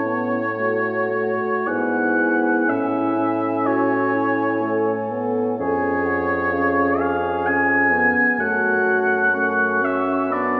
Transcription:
0, 0, Header, 1, 6, 480
1, 0, Start_track
1, 0, Key_signature, 3, "major"
1, 0, Tempo, 1022147
1, 271, Tempo, 1094891
1, 751, Tempo, 998336
1, 1238, Time_signature, 3, 2, 24, 8
1, 1711, Tempo, 966184
1, 2671, Key_signature, 3, "minor"
1, 2671, Tempo, 930233
1, 4111, Tempo, 964630
1, 5206, End_track
2, 0, Start_track
2, 0, Title_t, "Flute"
2, 0, Program_c, 0, 73
2, 0, Note_on_c, 0, 81, 36
2, 131, Note_off_c, 0, 81, 0
2, 272, Note_on_c, 0, 78, 36
2, 755, Note_on_c, 0, 80, 42
2, 762, Note_off_c, 0, 78, 0
2, 2666, Note_off_c, 0, 80, 0
2, 2669, Note_on_c, 0, 80, 51
2, 2908, Note_on_c, 0, 78, 46
2, 2916, Note_off_c, 0, 80, 0
2, 3150, Note_on_c, 0, 77, 50
2, 3157, Note_off_c, 0, 78, 0
2, 3387, Note_on_c, 0, 80, 48
2, 3394, Note_off_c, 0, 77, 0
2, 3978, Note_off_c, 0, 80, 0
2, 4111, Note_on_c, 0, 81, 48
2, 4582, Note_on_c, 0, 85, 46
2, 4590, Note_off_c, 0, 81, 0
2, 5059, Note_off_c, 0, 85, 0
2, 5062, Note_on_c, 0, 83, 46
2, 5206, Note_off_c, 0, 83, 0
2, 5206, End_track
3, 0, Start_track
3, 0, Title_t, "Oboe"
3, 0, Program_c, 1, 68
3, 0, Note_on_c, 1, 73, 57
3, 750, Note_on_c, 1, 78, 55
3, 758, Note_off_c, 1, 73, 0
3, 1241, Note_on_c, 1, 76, 51
3, 1248, Note_off_c, 1, 78, 0
3, 1707, Note_on_c, 1, 73, 57
3, 1714, Note_off_c, 1, 76, 0
3, 2429, Note_off_c, 1, 73, 0
3, 2668, Note_on_c, 1, 73, 69
3, 3389, Note_on_c, 1, 77, 66
3, 3397, Note_off_c, 1, 73, 0
3, 3632, Note_on_c, 1, 80, 69
3, 3639, Note_off_c, 1, 77, 0
3, 4112, Note_off_c, 1, 80, 0
3, 4115, Note_on_c, 1, 78, 77
3, 4833, Note_on_c, 1, 76, 65
3, 4841, Note_off_c, 1, 78, 0
3, 5073, Note_on_c, 1, 74, 64
3, 5081, Note_off_c, 1, 76, 0
3, 5206, Note_off_c, 1, 74, 0
3, 5206, End_track
4, 0, Start_track
4, 0, Title_t, "Clarinet"
4, 0, Program_c, 2, 71
4, 0, Note_on_c, 2, 64, 40
4, 129, Note_off_c, 2, 64, 0
4, 270, Note_on_c, 2, 66, 36
4, 748, Note_on_c, 2, 64, 37
4, 755, Note_off_c, 2, 66, 0
4, 1231, Note_off_c, 2, 64, 0
4, 1234, Note_on_c, 2, 64, 40
4, 1713, Note_on_c, 2, 66, 37
4, 1720, Note_off_c, 2, 64, 0
4, 1945, Note_off_c, 2, 66, 0
4, 1948, Note_on_c, 2, 64, 43
4, 2188, Note_on_c, 2, 69, 46
4, 2196, Note_off_c, 2, 64, 0
4, 2664, Note_off_c, 2, 69, 0
4, 2667, Note_on_c, 2, 68, 45
4, 3141, Note_off_c, 2, 68, 0
4, 3149, Note_on_c, 2, 68, 42
4, 3961, Note_off_c, 2, 68, 0
4, 4110, Note_on_c, 2, 66, 44
4, 4564, Note_off_c, 2, 66, 0
4, 4584, Note_on_c, 2, 61, 47
4, 5068, Note_on_c, 2, 62, 47
4, 5075, Note_off_c, 2, 61, 0
4, 5206, Note_off_c, 2, 62, 0
4, 5206, End_track
5, 0, Start_track
5, 0, Title_t, "French horn"
5, 0, Program_c, 3, 60
5, 27, Note_on_c, 3, 59, 38
5, 182, Note_off_c, 3, 59, 0
5, 269, Note_on_c, 3, 57, 38
5, 492, Note_off_c, 3, 57, 0
5, 506, Note_on_c, 3, 57, 39
5, 751, Note_on_c, 3, 59, 40
5, 758, Note_off_c, 3, 57, 0
5, 1237, Note_on_c, 3, 61, 44
5, 1244, Note_off_c, 3, 59, 0
5, 1470, Note_off_c, 3, 61, 0
5, 1473, Note_on_c, 3, 61, 45
5, 2184, Note_on_c, 3, 57, 42
5, 2191, Note_off_c, 3, 61, 0
5, 2430, Note_on_c, 3, 59, 48
5, 2437, Note_off_c, 3, 57, 0
5, 2663, Note_off_c, 3, 59, 0
5, 2666, Note_on_c, 3, 61, 44
5, 3140, Note_off_c, 3, 61, 0
5, 3148, Note_on_c, 3, 61, 44
5, 3487, Note_off_c, 3, 61, 0
5, 3622, Note_on_c, 3, 61, 53
5, 3864, Note_on_c, 3, 59, 49
5, 3871, Note_off_c, 3, 61, 0
5, 4109, Note_on_c, 3, 57, 42
5, 4117, Note_off_c, 3, 59, 0
5, 4578, Note_off_c, 3, 57, 0
5, 4581, Note_on_c, 3, 57, 48
5, 4823, Note_on_c, 3, 61, 47
5, 4831, Note_off_c, 3, 57, 0
5, 5058, Note_off_c, 3, 61, 0
5, 5061, Note_on_c, 3, 59, 45
5, 5206, Note_off_c, 3, 59, 0
5, 5206, End_track
6, 0, Start_track
6, 0, Title_t, "Bassoon"
6, 0, Program_c, 4, 70
6, 0, Note_on_c, 4, 45, 44
6, 604, Note_off_c, 4, 45, 0
6, 754, Note_on_c, 4, 44, 47
6, 1240, Note_on_c, 4, 45, 46
6, 1247, Note_off_c, 4, 44, 0
6, 2666, Note_off_c, 4, 45, 0
6, 2669, Note_on_c, 4, 41, 50
6, 3958, Note_off_c, 4, 41, 0
6, 4110, Note_on_c, 4, 42, 50
6, 5206, Note_off_c, 4, 42, 0
6, 5206, End_track
0, 0, End_of_file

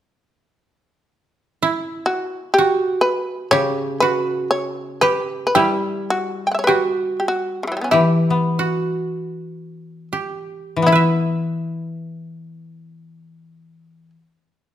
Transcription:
0, 0, Header, 1, 4, 480
1, 0, Start_track
1, 0, Tempo, 933126
1, 831, Time_signature, 4, 2, 24, 8
1, 1317, Tempo, 977199
1, 2277, Tempo, 1056338
1, 2757, Tempo, 1132075
1, 3237, Tempo, 1234568
1, 3717, Tempo, 1428571
1, 4197, Tempo, 1511335
1, 4677, Tempo, 1418440
1, 5985, End_track
2, 0, Start_track
2, 0, Title_t, "Shamisen"
2, 0, Program_c, 0, 106
2, 1059, Note_on_c, 0, 66, 53
2, 1292, Note_off_c, 0, 66, 0
2, 1305, Note_on_c, 0, 67, 58
2, 1529, Note_off_c, 0, 67, 0
2, 1539, Note_on_c, 0, 71, 60
2, 1767, Note_off_c, 0, 71, 0
2, 1784, Note_on_c, 0, 73, 74
2, 2012, Note_off_c, 0, 73, 0
2, 2026, Note_on_c, 0, 71, 71
2, 2257, Note_off_c, 0, 71, 0
2, 2273, Note_on_c, 0, 73, 66
2, 2493, Note_off_c, 0, 73, 0
2, 2504, Note_on_c, 0, 71, 61
2, 2702, Note_off_c, 0, 71, 0
2, 2710, Note_on_c, 0, 71, 42
2, 2747, Note_on_c, 0, 67, 57
2, 2752, Note_off_c, 0, 71, 0
2, 2973, Note_off_c, 0, 67, 0
2, 2983, Note_on_c, 0, 66, 54
2, 3138, Note_on_c, 0, 79, 23
2, 3156, Note_off_c, 0, 79, 0
2, 3157, Note_on_c, 0, 78, 24
2, 3168, Note_off_c, 0, 78, 0
2, 3170, Note_on_c, 0, 76, 29
2, 3186, Note_off_c, 0, 76, 0
2, 3188, Note_on_c, 0, 73, 31
2, 3208, Note_off_c, 0, 66, 0
2, 3209, Note_on_c, 0, 71, 34
2, 3224, Note_on_c, 0, 67, 52
2, 3264, Note_off_c, 0, 73, 0
2, 3282, Note_off_c, 0, 71, 0
2, 3414, Note_off_c, 0, 67, 0
2, 3429, Note_on_c, 0, 67, 30
2, 3460, Note_off_c, 0, 67, 0
2, 3462, Note_on_c, 0, 66, 47
2, 3598, Note_on_c, 0, 49, 21
2, 3613, Note_off_c, 0, 49, 0
2, 3615, Note_on_c, 0, 52, 23
2, 3630, Note_off_c, 0, 66, 0
2, 3631, Note_on_c, 0, 54, 24
2, 3649, Note_off_c, 0, 54, 0
2, 3651, Note_on_c, 0, 55, 24
2, 3668, Note_off_c, 0, 55, 0
2, 3669, Note_on_c, 0, 59, 26
2, 3680, Note_on_c, 0, 61, 29
2, 3693, Note_off_c, 0, 52, 0
2, 3706, Note_off_c, 0, 61, 0
2, 3707, Note_on_c, 0, 64, 39
2, 3745, Note_off_c, 0, 59, 0
2, 4423, Note_off_c, 0, 64, 0
2, 4673, Note_on_c, 0, 64, 43
2, 5767, Note_off_c, 0, 64, 0
2, 5985, End_track
3, 0, Start_track
3, 0, Title_t, "Koto"
3, 0, Program_c, 1, 107
3, 836, Note_on_c, 1, 64, 57
3, 1329, Note_on_c, 1, 66, 51
3, 1791, Note_on_c, 1, 67, 50
3, 1821, Note_off_c, 1, 66, 0
3, 1970, Note_off_c, 1, 64, 0
3, 2036, Note_on_c, 1, 66, 49
3, 2065, Note_off_c, 1, 67, 0
3, 2508, Note_on_c, 1, 67, 54
3, 2535, Note_off_c, 1, 66, 0
3, 2748, Note_on_c, 1, 64, 55
3, 3229, Note_on_c, 1, 66, 48
3, 3253, Note_off_c, 1, 67, 0
3, 3669, Note_off_c, 1, 64, 0
3, 3708, Note_on_c, 1, 67, 48
3, 3730, Note_off_c, 1, 66, 0
3, 3936, Note_on_c, 1, 66, 40
3, 3957, Note_off_c, 1, 67, 0
3, 4438, Note_on_c, 1, 67, 34
3, 4457, Note_off_c, 1, 66, 0
3, 4677, Note_on_c, 1, 64, 37
3, 4693, Note_on_c, 1, 71, 39
3, 4703, Note_on_c, 1, 76, 39
3, 5113, Note_off_c, 1, 67, 0
3, 5771, Note_off_c, 1, 64, 0
3, 5787, Note_off_c, 1, 71, 0
3, 5798, Note_off_c, 1, 76, 0
3, 5985, End_track
4, 0, Start_track
4, 0, Title_t, "Koto"
4, 0, Program_c, 2, 107
4, 1785, Note_on_c, 2, 49, 44
4, 2753, Note_on_c, 2, 55, 38
4, 2755, Note_off_c, 2, 49, 0
4, 3715, Note_on_c, 2, 52, 36
4, 3840, Note_on_c, 2, 59, 21
4, 4054, Note_off_c, 2, 55, 0
4, 4637, Note_off_c, 2, 52, 0
4, 4641, Note_on_c, 2, 52, 29
4, 4656, Note_off_c, 2, 59, 0
4, 4660, Note_on_c, 2, 59, 29
4, 4674, Note_on_c, 2, 64, 31
4, 5767, Note_off_c, 2, 59, 0
4, 5782, Note_off_c, 2, 64, 0
4, 5783, Note_off_c, 2, 52, 0
4, 5985, End_track
0, 0, End_of_file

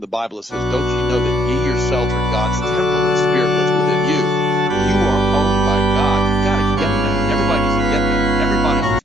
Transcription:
0, 0, Header, 1, 2, 480
1, 0, Start_track
1, 0, Key_signature, 2, "minor"
1, 0, Tempo, 1047120
1, 237, Time_signature, 4, 2, 24, 8
1, 2154, Tempo, 1029160
1, 4157, End_track
2, 0, Start_track
2, 0, Title_t, "Pipe organ"
2, 0, Program_c, 0, 19
2, 235, Note_on_c, 0, 54, 37
2, 236, Note_on_c, 0, 35, 52
2, 236, Note_on_c, 0, 62, 42
2, 236, Note_on_c, 0, 66, 78
2, 237, Note_on_c, 0, 47, 54
2, 941, Note_off_c, 0, 66, 0
2, 960, Note_on_c, 0, 71, 85
2, 1164, Note_off_c, 0, 71, 0
2, 1181, Note_off_c, 0, 35, 0
2, 1181, Note_off_c, 0, 47, 0
2, 1181, Note_off_c, 0, 54, 0
2, 1181, Note_off_c, 0, 62, 0
2, 1200, Note_on_c, 0, 62, 41
2, 1200, Note_on_c, 0, 69, 88
2, 1201, Note_on_c, 0, 50, 47
2, 1201, Note_on_c, 0, 54, 44
2, 1201, Note_on_c, 0, 66, 46
2, 2137, Note_off_c, 0, 62, 0
2, 2137, Note_off_c, 0, 69, 0
2, 2138, Note_off_c, 0, 50, 0
2, 2138, Note_off_c, 0, 54, 0
2, 2138, Note_off_c, 0, 66, 0
2, 2154, Note_on_c, 0, 43, 57
2, 2155, Note_on_c, 0, 59, 46
2, 2155, Note_on_c, 0, 62, 44
2, 2156, Note_on_c, 0, 31, 53
2, 2156, Note_on_c, 0, 67, 44
2, 2156, Note_on_c, 0, 71, 90
2, 2861, Note_off_c, 0, 71, 0
2, 2882, Note_on_c, 0, 74, 94
2, 3086, Note_off_c, 0, 74, 0
2, 3102, Note_off_c, 0, 43, 0
2, 3102, Note_off_c, 0, 59, 0
2, 3102, Note_off_c, 0, 62, 0
2, 3102, Note_off_c, 0, 67, 0
2, 3103, Note_off_c, 0, 31, 0
2, 3120, Note_on_c, 0, 32, 62
2, 3120, Note_on_c, 0, 44, 61
2, 3120, Note_on_c, 0, 59, 44
2, 3120, Note_on_c, 0, 73, 93
2, 3121, Note_on_c, 0, 61, 47
2, 3121, Note_on_c, 0, 65, 42
2, 3586, Note_off_c, 0, 73, 0
2, 3599, Note_on_c, 0, 71, 98
2, 4058, Note_off_c, 0, 32, 0
2, 4058, Note_off_c, 0, 44, 0
2, 4058, Note_off_c, 0, 59, 0
2, 4058, Note_off_c, 0, 61, 0
2, 4058, Note_off_c, 0, 65, 0
2, 4062, Note_off_c, 0, 71, 0
2, 4077, Note_on_c, 0, 61, 49
2, 4078, Note_on_c, 0, 46, 60
2, 4078, Note_on_c, 0, 58, 57
2, 4078, Note_on_c, 0, 70, 106
2, 4079, Note_on_c, 0, 34, 62
2, 4079, Note_on_c, 0, 66, 51
2, 4157, Note_off_c, 0, 34, 0
2, 4157, Note_off_c, 0, 46, 0
2, 4157, Note_off_c, 0, 58, 0
2, 4157, Note_off_c, 0, 61, 0
2, 4157, Note_off_c, 0, 66, 0
2, 4157, Note_off_c, 0, 70, 0
2, 4157, End_track
0, 0, End_of_file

